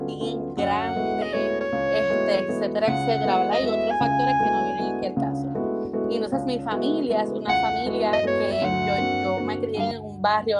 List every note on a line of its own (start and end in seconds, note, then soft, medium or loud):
0.20 0.46 A3 soft
0.20 0.47 B3 soft
0.20 0.47 C#4 soft
0.20 0.47 F4 soft
0.57 0.90 F#2 medium
0.57 0.91 F#3 medium
0.57 1.23 F#5 medium
0.96 1.22 G#3 soft
0.96 1.22 A3 soft
0.96 1.22 B3 soft
0.96 1.23 E4 soft
0.96 1.23 F#4 soft
1.22 1.35 D#5 medium
1.33 1.60 G#3 soft
1.33 1.60 A3 soft
1.33 1.61 B3 soft
1.33 1.61 E4 soft
1.33 1.61 F#4 soft
1.33 1.59 C#5 medium
1.61 2.71 C#5 medium
1.72 2.05 C#2 medium
2.09 2.37 G#3 medium
2.09 2.37 A3 soft
2.09 2.37 B3 soft
2.09 2.37 E4 soft
2.09 2.37 F#4 medium
2.48 2.75 G#3 soft
2.48 2.75 A3 soft
2.48 2.75 B3 soft
2.48 2.75 E4 soft
2.48 2.76 F#4 soft
2.83 2.90 E5 medium
2.87 3.20 C#2 medium
2.87 3.20 C#3 medium
2.87 3.51 F#5 medium
3.24 3.51 G#3 soft
3.24 3.51 A3 soft
3.24 3.52 B3 soft
3.24 3.52 E4 soft
3.24 3.52 F#4 medium
3.52 3.62 D#5 medium
3.62 3.89 G#3 soft
3.62 3.89 A3 soft
3.62 3.89 B3 soft
3.62 3.90 E4 soft
3.62 3.90 F#4 soft
3.62 3.67 D#5 medium
3.62 3.92 E5 medium
3.91 5.04 G#5 loud
4.00 4.34 C#2 medium
4.00 4.34 C#3 medium
4.39 4.66 G#3 medium
4.39 4.66 A3 soft
4.39 4.66 B3 soft
4.39 4.67 E4 soft
4.39 4.67 F#4 medium
4.79 5.05 G#3 soft
4.79 5.05 A3 soft
4.79 5.05 B3 soft
4.79 5.05 E4 soft
4.79 5.05 F#4 medium
5.16 5.49 C#2 medium
5.16 5.50 C#3 medium
5.55 5.81 G#3 soft
5.55 5.81 A3 soft
5.55 5.82 B3 soft
5.55 5.82 E4 soft
5.55 5.82 F#4 medium
5.93 6.20 G#3 soft
5.93 6.20 A3 soft
5.93 6.20 B3 soft
5.93 6.20 E4 soft
5.93 6.20 F#4 medium
6.32 6.65 C#2 medium
6.71 6.97 G#3 medium
6.71 6.97 A3 soft
6.71 6.97 B3 medium
6.71 6.98 E4 soft
6.71 6.97 F#4 medium
7.09 7.35 G#3 soft
7.09 7.35 A3 soft
7.09 7.35 B3 soft
7.09 7.35 E4 soft
7.09 7.36 F#4 soft
7.47 7.80 C#2 medium
7.47 7.83 F#5 loud
7.86 8.11 G#3 medium
7.86 8.12 A3 soft
7.86 8.12 B3 medium
7.86 8.12 E4 soft
7.86 8.12 F#4 medium
8.13 8.23 D#5 medium
8.23 8.49 G#3 soft
8.23 8.50 A3 soft
8.23 8.50 B3 soft
8.23 8.50 E4 soft
8.23 8.50 F#4 soft
8.27 8.53 C#5 medium
8.51 8.66 E5 medium
8.61 8.94 D2 medium
8.61 8.94 F#3 medium
8.61 9.64 F#5 medium
8.98 9.25 A#3 soft
8.98 9.25 C4 soft
8.98 9.25 D4 soft
8.98 9.26 F#4 medium
9.37 9.64 A#3 soft
9.37 9.64 C4 soft
9.37 9.64 D4 soft
9.37 9.64 F#4 medium
9.77 9.91 G2 medium
9.77 9.91 G3 medium
9.77 9.91 F5 medium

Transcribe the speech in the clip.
Bien grande, este, etcétera, etcétera, ¿verdad? Y otros factores que no vienen aquí al caso. Y entonces mi familia es una familia que yo, yo me crié en un barrio,